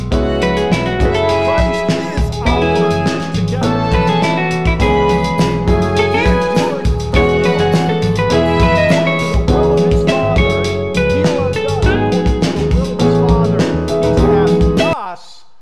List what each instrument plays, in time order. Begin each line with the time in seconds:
Already playing: grand piano G#3 B3 E4 B4
0.11 grand piano G#3 B3 C#4 E4 B4, string section F#4 F#5, kick, closed hi-hat, muted conga
0.26 muted conga
0.41 clean electric guitar B4, closed hi-hat, high conga
0.57 clean electric guitar G#4, closed hi-hat
0.70 fingered electric bass B1, clean electric guitar E4, snare, muted conga
0.85 clean electric guitar F#4, closed hi-hat, muted conga
0.98 fingered electric bass F#1, grand piano F#3 A3 C#4 E4 G#4, string section E4 E5, kick, closed hi-hat, high conga, low conga
1.14 clean electric guitar A4, closed hi-hat
1.29 clean electric guitar G#4, closed hi-hat, low conga
1.44 closed hi-hat, muted conga
1.58 kick, closed hi-hat, high conga
1.73 closed hi-hat, high conga
1.89 snare
2.02 closed hi-hat, muted conga
2.17 fingered electric bass D#1, kick, closed hi-hat, low conga
2.32 closed hi-hat
2.45 fingered electric bass E1, grand piano E3 G#3 B3 C#4 F#4, clean electric guitar E4, string section G#4 G#5, kick, closed hi-hat, muted conga
2.54 grand piano G#4
2.62 clean electric guitar E4, closed hi-hat
2.76 closed hi-hat, high conga
2.90 fingered electric bass F#1, closed hi-hat
3.04 snare, muted conga
3.19 muted fingered electric bass stroke, snare, closed hi-hat, muted conga
3.34 fingered electric bass G#1, closed hi-hat, high conga, low conga
3.48 closed hi-hat
3.61 fingered electric bass A1, grand piano E3 A3 B3 C#4 A4, string section A4 A5, closed hi-hat, muted conga, low conga
3.92 fingered electric bass B1, clean electric guitar B4, kick, closed hi-hat, high conga
4.06 clean electric guitar G#4, closed hi-hat, high conga
4.22 clean electric guitar E4, snare
4.36 clean electric guitar F#4, muted conga
4.51 closed hi-hat, low conga
4.65 clean electric guitar E4, kick, closed hi-hat
4.79 fingered electric bass C#2, grand piano D#3 G#3 B3 C#4 G#4, clean electric guitar G#4, string section B4 B5, kick, closed hi-hat, tambourine, muted conga
4.86 grand piano E3
4.93 muted conga
5.09 closed hi-hat, tambourine, high conga
5.22 closed hi-hat, tambourine
5.38 fingered electric bass B1, snare, tambourine
5.53 muted conga
5.66 fingered electric bass F#1, grand piano F#3 G#3 C#4 E4 G#4, string section G#4 G#5, kick, closed hi-hat, tambourine, high conga, low conga
5.73 grand piano A3
5.82 closed hi-hat, tambourine
5.97 clean electric guitar A4, closed hi-hat, low conga
6.11 clean electric guitar B4, tambourine, muted conga
6.26 kick, closed hi-hat, tambourine, high conga
6.40 closed hi-hat, tambourine, high conga
6.55 snare, tambourine, muted conga
6.84 fingered electric bass D#1, kick, closed hi-hat, tambourine, low conga
6.98 closed hi-hat, tambourine
7.13 fingered electric bass E1, grand piano E3 G#3 B3 C#4 G#4, string section F#4 F#5, clean electric guitar C#5, kick, closed hi-hat, tambourine, muted conga
7.29 closed hi-hat
7.43 clean electric guitar B4, closed hi-hat, tambourine, high conga
7.58 fingered electric bass F#1, clean electric guitar G#4, closed hi-hat
7.72 snare, tambourine
7.87 clean electric guitar A4, muted fingered electric bass stroke, muted conga
8.01 fingered electric bass G#1, closed hi-hat, tambourine, high conga, low conga
8.16 clean electric guitar B4, closed hi-hat
8.30 fingered electric bass E1, grand piano E3 G#3 B3 E4 G#4, string section E4 E5, clean electric guitar G#4, closed hi-hat, muted conga, low conga
8.46 tambourine, muted conga
8.60 fingered electric bass F#1, clean electric guitar B4, kick, closed hi-hat, tambourine, high conga
8.74 clean electric guitar D#5, closed hi-hat, tambourine, high conga
8.89 clean electric guitar E5, snare, tambourine
9.05 clean electric guitar C#5, muted conga
9.18 open hi-hat, tambourine, low conga
9.32 kick, closed hi-hat, tambourine
9.48 fingered electric bass C#2, grand piano E3 G#3 B3 C#4 F#4, kick, closed hi-hat
9.56 grand piano G#4
9.63 closed hi-hat, muted conga
9.77 closed hi-hat, high conga
9.91 kick, closed hi-hat
10.07 clean electric guitar E5, muted fingered electric bass stroke, snare
10.21 fingered electric bass G#1, muted conga
10.35 fingered electric bass F#1, grand piano F#3 A3 C#4 E4 G#4, clean electric guitar C#5, kick, closed hi-hat, high conga, low conga
10.50 closed hi-hat
10.64 closed hi-hat, muted conga
10.80 muted conga
10.94 fingered electric bass C#2, clean electric guitar B4, closed hi-hat, high conga
11.08 fingered electric bass F#2, closed hi-hat, high conga
11.24 muted fingered electric bass stroke, snare
11.39 fingered electric bass F#1, muted conga
11.53 clean electric guitar A4, closed hi-hat, low conga
11.68 fingered electric bass G1, closed hi-hat
11.81 fingered electric bass G#1, grand piano F#3 G#3 A3 D#4 G#4, kick, closed hi-hat, muted conga
11.86 grand piano B3, clean electric guitar G#4
12.11 closed hi-hat, high conga
12.26 kick, closed hi-hat
12.41 muted fingered electric bass stroke, snare
12.55 fingered electric bass D#2, snare, closed hi-hat, muted conga
12.70 kick, open hi-hat, high conga, low conga
12.84 closed hi-hat
12.99 fingered electric bass A1, grand piano E3 A3 B3 C#4 G#4, closed hi-hat, muted conga
13.14 closed hi-hat, muted conga
13.29 fingered electric bass A1, kick, closed hi-hat, high conga
13.43 fingered electric bass A2, closed hi-hat, high conga
13.59 grand piano D#4 B4, muted fingered electric bass stroke, snare, muted conga
13.73 fingered electric bass E2
13.88 grand piano G#4 E5, closed hi-hat, low conga
14.03 fingered electric bass D#1, grand piano D#4 B4, closed hi-hat
14.17 fingered electric bass E1, grand piano E3 G#3 B3 D#4 G4, kick, closed hi-hat, tambourine, muted conga
14.25 grand piano G#4
14.33 muted conga
14.47 closed hi-hat, tambourine, high conga
14.61 kick, closed hi-hat
14.77 clean electric guitar E5, muted fingered electric bass stroke, snare, tambourine, muted conga